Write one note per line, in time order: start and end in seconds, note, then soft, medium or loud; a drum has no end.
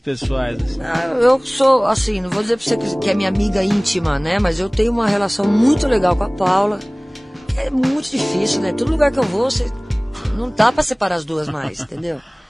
0.21 1.47 D3 medium
0.21 1.48 C4 medium
0.21 1.48 E4 medium
0.21 1.48 F4 medium
0.21 1.49 A4 medium
0.21 kick loud
0.25 0.56 D5 loud
0.25 0.57 D6 medium
0.25 closed hi-hat loud
0.59 1.10 C5 medium
0.59 1.10 C6 medium
0.59 kick loud
0.59 closed hi-hat medium
0.95 cross-stick medium
0.95 snare loud
0.95 closed hi-hat medium
1.29 closed hi-hat medium
1.64 closed hi-hat medium
1.97 kick medium
1.97 closed hi-hat medium
2.32 cross-stick medium
2.32 snare loud
2.32 closed hi-hat loud
2.66 2.97 D3 medium
2.66 2.98 C4 medium
2.66 2.98 E4 medium
2.66 2.98 F4 medium
2.66 2.99 A4 loud
2.66 closed hi-hat medium
2.98 4.24 G2 medium
2.98 3.07 A3 soft
2.98 4.25 D4 medium
2.98 4.25 F4 medium
2.98 4.26 A4 medium
2.98 3.32 D5 loud
2.98 3.32 D6 medium
2.98 closed hi-hat loud
3.06 4.27 A#3 medium
3.35 3.86 F5 medium
3.35 3.86 F6 medium
3.35 kick loud
3.35 closed hi-hat medium
3.70 cross-stick medium
3.70 snare loud
3.70 closed hi-hat medium
4.04 kick medium
4.04 closed hi-hat medium
4.39 kick medium
4.39 closed hi-hat medium
4.73 kick medium
4.73 closed hi-hat medium
5.08 cross-stick medium
5.08 snare loud
5.08 closed hi-hat loud
5.42 5.73 G2 medium
5.42 5.74 A#3 medium
5.42 5.74 D4 medium
5.42 5.74 F4 medium
5.42 5.75 A4 medium
5.42 closed hi-hat medium
5.73 6.99 D3 medium
5.73 6.99 C4 medium
5.73 7.00 E4 medium
5.73 7.00 F4 medium
5.73 7.01 A4 medium
5.73 kick loud
5.77 closed hi-hat loud
6.11 kick loud
6.11 closed hi-hat medium
6.46 cross-stick loud
6.46 snare loud
6.46 closed hi-hat medium
6.81 closed hi-hat medium
7.15 closed hi-hat medium
7.34 snare soft
7.49 kick medium
7.49 closed hi-hat medium
7.83 cross-stick loud
7.83 snare loud
7.83 closed hi-hat loud
8.17 8.49 D3 medium
8.17 8.49 C4 medium
8.17 8.50 E4 medium
8.17 8.50 F4 medium
8.17 8.50 A4 loud
8.17 closed hi-hat medium
8.50 9.75 G2 medium
8.50 8.59 A3 medium
8.50 9.76 D4 medium
8.50 9.77 F4 medium
8.50 9.77 A4 medium
8.50 closed hi-hat loud
8.57 9.79 A#3 medium
8.87 kick loud
8.87 closed hi-hat medium
9.22 cross-stick loud
9.22 snare loud
9.22 closed hi-hat medium
9.56 kick medium
9.56 closed hi-hat medium
9.90 kick medium
9.90 closed hi-hat medium
10.25 kick medium
10.25 closed hi-hat medium
10.59 cross-stick medium
10.59 snare loud
10.59 closed hi-hat loud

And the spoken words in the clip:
pessoais? assim? Ah, eu sou, assim, não vou dizer pra você que que é minha amiga íntima, né? Mas eu tenho uma relação muito legal com a Paula, que é muito difícil, né? Todo lugar que eu vou, você, não dá pra separar as duas mais, entendeu?